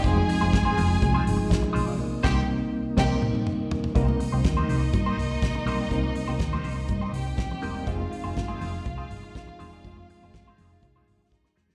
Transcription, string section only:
\new Staff \with { instrumentName = "String section" } { \time 4/4 \key c \minor \tempo 4 = 122 <aes' aes''>2.~ <aes' aes''>8 r8 | r8 <g' g''>8 r4 <g' g''>8 r4. | <ees' ees''>1~ | <ees' ees''>2~ <ees' ees''>8 <g' g''>4. |
<f' f''>1~ | <f' f''>2. <ees' ees''>4 | }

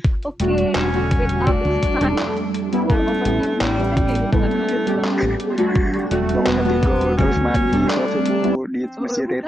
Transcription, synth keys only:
\new Staff \with { instrumentName = "Synth keys" } { \time 4/4 \key e \dorian \tempo 4 = 84 r8 <g a d' fis'>8. <d g a fis'>8. <g a d' fis'>8. <g a d' a'>4 <g b cis' e'>16~ | <g b cis' e'>8 <g b cis' e'>8. <g b cis' e'>8. <g b cis' e'>8. <g b cis' g'>4 <g a d' fis'>16~ | <g a d' fis'>8 <g a d' fis'>8. <g a d' fis'>8. <d g a fis'>8. <g a d' a'>4 <g b cis' e'>16 | }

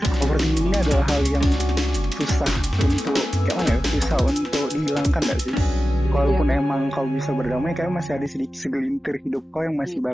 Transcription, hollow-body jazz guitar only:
\new Staff \with { instrumentName = "Hollow-body jazz guitar" } { \time 4/4 \key b \dorian \tempo 4 = 174 <gis cis' d' fis'>2~ <gis cis' d' fis'>8 <gis cis' d' fis'>8 r4 | <gis cis' d' fis'>2~ <gis cis' d' fis'>8 <gis cis' d' fis'>8 r4 | <a b e' gis'>2~ <a b e' gis'>8 <a b e' gis'>8 r4 | r1 |
<cis' d' fis' gis'>1~ | <cis' d' fis' gis'>1 | }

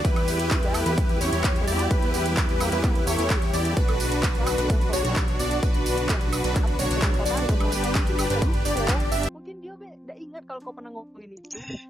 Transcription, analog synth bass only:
\new Staff \with { instrumentName = "Analog synth bass" } { \clef bass \time 4/4 \key b \minor \tempo 4 = 129 e,4.~ e,16 e,8. e,16 e,8. e,8 | e,4.~ e,16 e,8. e,16 e,8. e,8 | b,,4.~ b,,16 b,,8. b,,16 b,,8. b,,8 | b,,4.~ b,,16 b,,8. b,,16 b,,8. b,,8 |
g,,4.~ g,,16 g,,8. g,,16 g,,8. g,,8 | }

